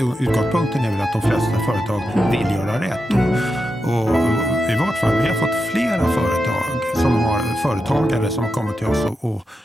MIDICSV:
0, 0, Header, 1, 4, 480
1, 0, Start_track
1, 0, Key_signature, 0, "minor"
1, 0, Tempo, 478088
1, 268, Time_signature, 4, 2, 24, 8
1, 9117, End_track
2, 0, Start_track
2, 0, Title_t, "Bandoneon"
2, 0, Program_c, 0, 23
2, 294, Note_on_c, 0, 76, 93
2, 507, Note_off_c, 0, 76, 0
2, 555, Note_on_c, 0, 80, 85
2, 759, Note_off_c, 0, 80, 0
2, 784, Note_on_c, 0, 81, 96
2, 1016, Note_off_c, 0, 81, 0
2, 1021, Note_on_c, 0, 80, 104
2, 1124, Note_off_c, 0, 80, 0
2, 1256, Note_on_c, 0, 81, 99
2, 1470, Note_off_c, 0, 81, 0
2, 1499, Note_on_c, 0, 83, 90
2, 1710, Note_off_c, 0, 83, 0
2, 1741, Note_on_c, 0, 81, 98
2, 1842, Note_off_c, 0, 81, 0
2, 1990, Note_on_c, 0, 80, 87
2, 2089, Note_off_c, 0, 80, 0
2, 2223, Note_on_c, 0, 79, 93
2, 2324, Note_off_c, 0, 79, 0
2, 2454, Note_on_c, 0, 77, 91
2, 2556, Note_off_c, 0, 77, 0
2, 2682, Note_on_c, 0, 74, 84
2, 2786, Note_off_c, 0, 74, 0
2, 2936, Note_on_c, 0, 76, 89
2, 3145, Note_off_c, 0, 76, 0
2, 3180, Note_on_c, 0, 78, 90
2, 3837, Note_off_c, 0, 78, 0
2, 4150, Note_on_c, 0, 76, 106
2, 5994, Note_off_c, 0, 76, 0
2, 6060, Note_on_c, 0, 72, 105
2, 6958, Note_off_c, 0, 72, 0
2, 7011, Note_on_c, 0, 80, 106
2, 7677, Note_off_c, 0, 80, 0
2, 8455, Note_on_c, 0, 76, 82
2, 8556, Note_off_c, 0, 76, 0
2, 8694, Note_on_c, 0, 72, 75
2, 8795, Note_off_c, 0, 72, 0
2, 8946, Note_on_c, 0, 74, 91
2, 9117, Note_off_c, 0, 74, 0
2, 9117, End_track
3, 0, Start_track
3, 0, Title_t, "Grand piano"
3, 0, Program_c, 1, 0
3, 258, Note_on_c, 1, 52, 68
3, 265, Note_on_c, 1, 33, 85
3, 265, Note_on_c, 1, 45, 86
3, 265, Note_on_c, 1, 69, 80
3, 269, Note_on_c, 1, 57, 67
3, 270, Note_on_c, 1, 60, 68
3, 467, Note_off_c, 1, 52, 0
3, 470, Note_off_c, 1, 33, 0
3, 470, Note_off_c, 1, 45, 0
3, 470, Note_off_c, 1, 69, 0
3, 472, Note_off_c, 1, 57, 0
3, 473, Note_off_c, 1, 60, 0
3, 1233, Note_on_c, 1, 51, 77
3, 1241, Note_on_c, 1, 33, 92
3, 1241, Note_on_c, 1, 45, 83
3, 1244, Note_on_c, 1, 57, 68
3, 1244, Note_on_c, 1, 60, 69
3, 1249, Note_on_c, 1, 65, 83
3, 1436, Note_off_c, 1, 51, 0
3, 1440, Note_off_c, 1, 33, 0
3, 1440, Note_off_c, 1, 45, 0
3, 1441, Note_off_c, 1, 57, 0
3, 1441, Note_off_c, 1, 60, 0
3, 1444, Note_off_c, 1, 65, 0
3, 2018, Note_on_c, 1, 31, 46
3, 2070, Note_on_c, 1, 32, 69
3, 2075, Note_off_c, 1, 31, 0
3, 2131, Note_off_c, 1, 32, 0
3, 2142, Note_on_c, 1, 33, 75
3, 2172, Note_on_c, 1, 50, 76
3, 2174, Note_on_c, 1, 46, 83
3, 2178, Note_on_c, 1, 53, 67
3, 2181, Note_on_c, 1, 34, 95
3, 2181, Note_on_c, 1, 65, 79
3, 2183, Note_on_c, 1, 58, 66
3, 2197, Note_off_c, 1, 33, 0
3, 2383, Note_off_c, 1, 50, 0
3, 2384, Note_off_c, 1, 46, 0
3, 2386, Note_off_c, 1, 53, 0
3, 2387, Note_off_c, 1, 34, 0
3, 2387, Note_off_c, 1, 65, 0
3, 2388, Note_off_c, 1, 58, 0
3, 3144, Note_on_c, 1, 57, 73
3, 3145, Note_on_c, 1, 50, 73
3, 3146, Note_on_c, 1, 35, 80
3, 3149, Note_on_c, 1, 47, 86
3, 3154, Note_on_c, 1, 59, 63
3, 3154, Note_on_c, 1, 66, 84
3, 3345, Note_off_c, 1, 57, 0
3, 3346, Note_off_c, 1, 35, 0
3, 3346, Note_off_c, 1, 50, 0
3, 3347, Note_off_c, 1, 47, 0
3, 3350, Note_off_c, 1, 59, 0
3, 3350, Note_off_c, 1, 66, 0
3, 4079, Note_on_c, 1, 56, 68
3, 4083, Note_on_c, 1, 40, 89
3, 4083, Note_on_c, 1, 52, 87
3, 4086, Note_on_c, 1, 68, 91
3, 4088, Note_on_c, 1, 59, 66
3, 4290, Note_off_c, 1, 56, 0
3, 4292, Note_off_c, 1, 40, 0
3, 4293, Note_off_c, 1, 52, 0
3, 4294, Note_off_c, 1, 68, 0
3, 4295, Note_off_c, 1, 59, 0
3, 5048, Note_on_c, 1, 45, 80
3, 5048, Note_on_c, 1, 60, 65
3, 5049, Note_on_c, 1, 52, 68
3, 5049, Note_on_c, 1, 57, 70
3, 5051, Note_on_c, 1, 69, 77
3, 5052, Note_on_c, 1, 33, 87
3, 5252, Note_off_c, 1, 45, 0
3, 5252, Note_off_c, 1, 52, 0
3, 5252, Note_off_c, 1, 57, 0
3, 5252, Note_off_c, 1, 60, 0
3, 5253, Note_off_c, 1, 69, 0
3, 5254, Note_off_c, 1, 33, 0
3, 6018, Note_on_c, 1, 60, 72
3, 6019, Note_on_c, 1, 52, 87
3, 6019, Note_on_c, 1, 57, 68
3, 6020, Note_on_c, 1, 40, 89
3, 6021, Note_on_c, 1, 69, 82
3, 6216, Note_off_c, 1, 52, 0
3, 6216, Note_off_c, 1, 57, 0
3, 6216, Note_off_c, 1, 60, 0
3, 6217, Note_off_c, 1, 40, 0
3, 6217, Note_off_c, 1, 69, 0
3, 6981, Note_on_c, 1, 52, 86
3, 6982, Note_on_c, 1, 56, 71
3, 6984, Note_on_c, 1, 40, 87
3, 6985, Note_on_c, 1, 68, 82
3, 6988, Note_on_c, 1, 59, 66
3, 7179, Note_off_c, 1, 52, 0
3, 7180, Note_off_c, 1, 56, 0
3, 7181, Note_off_c, 1, 40, 0
3, 7181, Note_off_c, 1, 68, 0
3, 7183, Note_off_c, 1, 59, 0
3, 7764, Note_on_c, 1, 30, 52
3, 7821, Note_off_c, 1, 30, 0
3, 7821, Note_on_c, 1, 31, 58
3, 7878, Note_on_c, 1, 32, 78
3, 7880, Note_off_c, 1, 31, 0
3, 7938, Note_off_c, 1, 32, 0
3, 7938, Note_on_c, 1, 52, 71
3, 7939, Note_on_c, 1, 33, 79
3, 7940, Note_on_c, 1, 45, 84
3, 7940, Note_on_c, 1, 60, 66
3, 7942, Note_on_c, 1, 57, 68
3, 7944, Note_on_c, 1, 69, 78
3, 8140, Note_off_c, 1, 52, 0
3, 8141, Note_off_c, 1, 33, 0
3, 8141, Note_off_c, 1, 60, 0
3, 8142, Note_off_c, 1, 45, 0
3, 8142, Note_off_c, 1, 57, 0
3, 8143, Note_off_c, 1, 69, 0
3, 8895, Note_on_c, 1, 38, 88
3, 8898, Note_on_c, 1, 62, 63
3, 8899, Note_on_c, 1, 57, 62
3, 8901, Note_on_c, 1, 53, 66
3, 8901, Note_on_c, 1, 69, 85
3, 8904, Note_on_c, 1, 50, 79
3, 9100, Note_off_c, 1, 38, 0
3, 9101, Note_off_c, 1, 62, 0
3, 9102, Note_off_c, 1, 57, 0
3, 9103, Note_off_c, 1, 53, 0
3, 9103, Note_off_c, 1, 69, 0
3, 9104, Note_off_c, 1, 50, 0
3, 9117, End_track
4, 0, Start_track
4, 0, Title_t, "Double bass"
4, 0, Program_c, 2, 43
4, 261, Note_on_c, 2, 33, 92
4, 468, Note_off_c, 2, 33, 0
4, 1238, Note_on_c, 2, 33, 100
4, 1438, Note_off_c, 2, 33, 0
4, 1958, Note_on_c, 2, 32, 54
4, 2185, Note_off_c, 2, 32, 0
4, 2191, Note_on_c, 2, 34, 85
4, 2392, Note_off_c, 2, 34, 0
4, 3136, Note_on_c, 2, 35, 102
4, 3341, Note_off_c, 2, 35, 0
4, 4098, Note_on_c, 2, 40, 101
4, 4300, Note_off_c, 2, 40, 0
4, 5058, Note_on_c, 2, 33, 102
4, 5257, Note_off_c, 2, 33, 0
4, 6007, Note_on_c, 2, 40, 92
4, 6210, Note_off_c, 2, 40, 0
4, 6979, Note_on_c, 2, 40, 97
4, 7178, Note_off_c, 2, 40, 0
4, 7699, Note_on_c, 2, 31, 53
4, 7937, Note_off_c, 2, 31, 0
4, 7943, Note_on_c, 2, 33, 85
4, 8143, Note_off_c, 2, 33, 0
4, 8903, Note_on_c, 2, 38, 93
4, 9104, Note_off_c, 2, 38, 0
4, 9117, End_track
0, 0, End_of_file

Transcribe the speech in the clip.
utgångspunkten är väl att de flesta företag mm. vill göra rätt. Mm. Och, och, I vart fall, vi har fått flera företag som har, företagare som har kommit till oss och, och